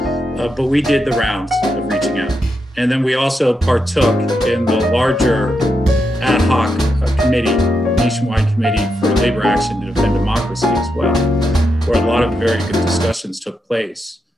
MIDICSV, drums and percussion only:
0, 0, Header, 1, 2, 480
1, 0, Start_track
1, 0, Key_signature, -5, "minor"
1, 0, Tempo, 396563
1, 51, Time_signature, 3, 2, 24, 8
1, 15882, End_track
2, 0, Start_track
2, 0, Title_t, "Drums"
2, 54, Note_on_c, 9, 25, 35
2, 54, Note_on_c, 9, 36, 25
2, 175, Note_off_c, 9, 36, 0
2, 1016, Note_on_c, 9, 44, 47
2, 1018, Note_on_c, 9, 38, 47
2, 1137, Note_off_c, 9, 44, 0
2, 1139, Note_off_c, 9, 38, 0
2, 1341, Note_on_c, 9, 38, 32
2, 1462, Note_off_c, 9, 38, 0
2, 1492, Note_on_c, 9, 36, 28
2, 1496, Note_off_c, 9, 25, 0
2, 1496, Note_on_c, 9, 25, 45
2, 1613, Note_off_c, 9, 36, 0
2, 1969, Note_on_c, 9, 44, 44
2, 1970, Note_on_c, 9, 38, 48
2, 2090, Note_off_c, 9, 44, 0
2, 2091, Note_off_c, 9, 38, 0
2, 2298, Note_on_c, 9, 38, 30
2, 2419, Note_off_c, 9, 38, 0
2, 2439, Note_on_c, 9, 44, 49
2, 2440, Note_on_c, 9, 38, 50
2, 2560, Note_off_c, 9, 44, 0
2, 2561, Note_off_c, 9, 38, 0
2, 2769, Note_on_c, 9, 36, 41
2, 2772, Note_on_c, 9, 38, 31
2, 2890, Note_off_c, 9, 36, 0
2, 2893, Note_off_c, 9, 38, 0
2, 2925, Note_on_c, 9, 49, 51
2, 2930, Note_on_c, 9, 36, 59
2, 3046, Note_off_c, 9, 49, 0
2, 3051, Note_off_c, 9, 36, 0
2, 4371, Note_on_c, 9, 36, 18
2, 4373, Note_off_c, 9, 25, 0
2, 4373, Note_on_c, 9, 25, 48
2, 4373, Note_on_c, 9, 38, 38
2, 4492, Note_off_c, 9, 36, 0
2, 4494, Note_off_c, 9, 38, 0
2, 4851, Note_on_c, 9, 36, 23
2, 4853, Note_on_c, 9, 44, 49
2, 4854, Note_on_c, 9, 38, 58
2, 4972, Note_off_c, 9, 36, 0
2, 4974, Note_off_c, 9, 44, 0
2, 4975, Note_off_c, 9, 38, 0
2, 5177, Note_on_c, 9, 38, 33
2, 5298, Note_off_c, 9, 38, 0
2, 5330, Note_on_c, 9, 44, 46
2, 5331, Note_on_c, 9, 38, 55
2, 5333, Note_on_c, 9, 36, 18
2, 5451, Note_off_c, 9, 44, 0
2, 5452, Note_off_c, 9, 38, 0
2, 5454, Note_off_c, 9, 36, 0
2, 5652, Note_on_c, 9, 38, 36
2, 5773, Note_off_c, 9, 38, 0
2, 5805, Note_off_c, 9, 25, 0
2, 5805, Note_on_c, 9, 25, 47
2, 5805, Note_on_c, 9, 38, 39
2, 5810, Note_on_c, 9, 36, 17
2, 5926, Note_off_c, 9, 38, 0
2, 5931, Note_off_c, 9, 36, 0
2, 6293, Note_on_c, 9, 36, 20
2, 6295, Note_on_c, 9, 44, 53
2, 6297, Note_on_c, 9, 38, 54
2, 6414, Note_off_c, 9, 36, 0
2, 6416, Note_off_c, 9, 44, 0
2, 6418, Note_off_c, 9, 38, 0
2, 6777, Note_on_c, 9, 36, 17
2, 6779, Note_on_c, 9, 38, 42
2, 6898, Note_off_c, 9, 36, 0
2, 6900, Note_off_c, 9, 38, 0
2, 7092, Note_on_c, 9, 51, 67
2, 7098, Note_on_c, 9, 36, 82
2, 7213, Note_off_c, 9, 51, 0
2, 7219, Note_off_c, 9, 36, 0
2, 7261, Note_off_c, 9, 25, 0
2, 7261, Note_on_c, 9, 25, 45
2, 7432, Note_on_c, 9, 38, 28
2, 7554, Note_off_c, 9, 38, 0
2, 7581, Note_on_c, 9, 38, 46
2, 7702, Note_off_c, 9, 38, 0
2, 7730, Note_on_c, 9, 44, 60
2, 7732, Note_on_c, 9, 38, 55
2, 7736, Note_on_c, 9, 36, 20
2, 7852, Note_off_c, 9, 44, 0
2, 7853, Note_off_c, 9, 38, 0
2, 7857, Note_off_c, 9, 36, 0
2, 8057, Note_on_c, 9, 38, 34
2, 8178, Note_off_c, 9, 38, 0
2, 8218, Note_on_c, 9, 44, 53
2, 8220, Note_on_c, 9, 36, 20
2, 8220, Note_on_c, 9, 38, 58
2, 8339, Note_off_c, 9, 44, 0
2, 8341, Note_off_c, 9, 36, 0
2, 8341, Note_off_c, 9, 38, 0
2, 8544, Note_on_c, 9, 38, 37
2, 8665, Note_off_c, 9, 38, 0
2, 8697, Note_on_c, 9, 36, 21
2, 8704, Note_off_c, 9, 25, 0
2, 8704, Note_on_c, 9, 25, 41
2, 8704, Note_on_c, 9, 38, 43
2, 8818, Note_off_c, 9, 36, 0
2, 8825, Note_off_c, 9, 38, 0
2, 9021, Note_on_c, 9, 38, 48
2, 9142, Note_off_c, 9, 38, 0
2, 9178, Note_on_c, 9, 36, 20
2, 9181, Note_on_c, 9, 38, 40
2, 9299, Note_off_c, 9, 36, 0
2, 9302, Note_off_c, 9, 38, 0
2, 9649, Note_on_c, 9, 44, 53
2, 9650, Note_on_c, 9, 38, 58
2, 9652, Note_on_c, 9, 36, 20
2, 9770, Note_off_c, 9, 44, 0
2, 9771, Note_off_c, 9, 38, 0
2, 9773, Note_off_c, 9, 36, 0
2, 10127, Note_off_c, 9, 25, 0
2, 10127, Note_on_c, 9, 25, 43
2, 10127, Note_on_c, 9, 38, 40
2, 10130, Note_on_c, 9, 36, 20
2, 10248, Note_off_c, 9, 38, 0
2, 10251, Note_off_c, 9, 36, 0
2, 10608, Note_on_c, 9, 36, 24
2, 10609, Note_on_c, 9, 44, 51
2, 10610, Note_on_c, 9, 38, 54
2, 10729, Note_off_c, 9, 36, 0
2, 10730, Note_off_c, 9, 44, 0
2, 10731, Note_off_c, 9, 38, 0
2, 10931, Note_on_c, 9, 38, 35
2, 11052, Note_off_c, 9, 38, 0
2, 11083, Note_on_c, 9, 44, 63
2, 11084, Note_on_c, 9, 38, 62
2, 11087, Note_on_c, 9, 36, 23
2, 11204, Note_off_c, 9, 44, 0
2, 11205, Note_off_c, 9, 38, 0
2, 11208, Note_off_c, 9, 36, 0
2, 11569, Note_on_c, 9, 36, 24
2, 11573, Note_off_c, 9, 25, 0
2, 11573, Note_on_c, 9, 25, 49
2, 11573, Note_on_c, 9, 38, 39
2, 11690, Note_off_c, 9, 36, 0
2, 11694, Note_off_c, 9, 38, 0
2, 12049, Note_on_c, 9, 36, 21
2, 12051, Note_on_c, 9, 38, 40
2, 12170, Note_off_c, 9, 36, 0
2, 12172, Note_off_c, 9, 38, 0
2, 12529, Note_on_c, 9, 36, 26
2, 12532, Note_on_c, 9, 44, 54
2, 12534, Note_on_c, 9, 38, 64
2, 12650, Note_off_c, 9, 36, 0
2, 12654, Note_off_c, 9, 44, 0
2, 12655, Note_off_c, 9, 38, 0
2, 12851, Note_on_c, 9, 38, 37
2, 12972, Note_off_c, 9, 38, 0
2, 13008, Note_off_c, 9, 25, 0
2, 13008, Note_on_c, 9, 25, 51
2, 13008, Note_on_c, 9, 36, 21
2, 13008, Note_on_c, 9, 38, 39
2, 13129, Note_off_c, 9, 36, 0
2, 13129, Note_off_c, 9, 38, 0
2, 13488, Note_on_c, 9, 44, 56
2, 13489, Note_on_c, 9, 36, 24
2, 13490, Note_on_c, 9, 38, 59
2, 13609, Note_off_c, 9, 44, 0
2, 13610, Note_off_c, 9, 36, 0
2, 13611, Note_off_c, 9, 38, 0
2, 13811, Note_on_c, 9, 38, 37
2, 13932, Note_off_c, 9, 38, 0
2, 13970, Note_on_c, 9, 36, 25
2, 13973, Note_on_c, 9, 44, 58
2, 13974, Note_on_c, 9, 38, 62
2, 14091, Note_off_c, 9, 36, 0
2, 14094, Note_off_c, 9, 44, 0
2, 14095, Note_off_c, 9, 38, 0
2, 14293, Note_on_c, 9, 38, 38
2, 14414, Note_off_c, 9, 38, 0
2, 14443, Note_off_c, 9, 25, 0
2, 14443, Note_on_c, 9, 25, 47
2, 14443, Note_on_c, 9, 38, 39
2, 14447, Note_on_c, 9, 36, 21
2, 14564, Note_off_c, 9, 38, 0
2, 14568, Note_off_c, 9, 36, 0
2, 15091, Note_on_c, 9, 38, 52
2, 15212, Note_off_c, 9, 38, 0
2, 15243, Note_on_c, 9, 38, 63
2, 15364, Note_off_c, 9, 38, 0
2, 15408, Note_on_c, 9, 44, 57
2, 15409, Note_on_c, 9, 38, 64
2, 15529, Note_off_c, 9, 44, 0
2, 15530, Note_off_c, 9, 38, 0
2, 15574, Note_on_c, 9, 38, 73
2, 15695, Note_off_c, 9, 38, 0
2, 15734, Note_on_c, 9, 38, 78
2, 15855, Note_off_c, 9, 38, 0
2, 15882, Note_off_c, 9, 25, 0
2, 15882, End_track
0, 0, End_of_file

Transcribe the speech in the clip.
Uh, but we did the rounds of reaching out. And then we also partook in the larger ad hoc uh, committee, nationwide committee for labor action to defend democracy as well, where a lot of very good discussions took place.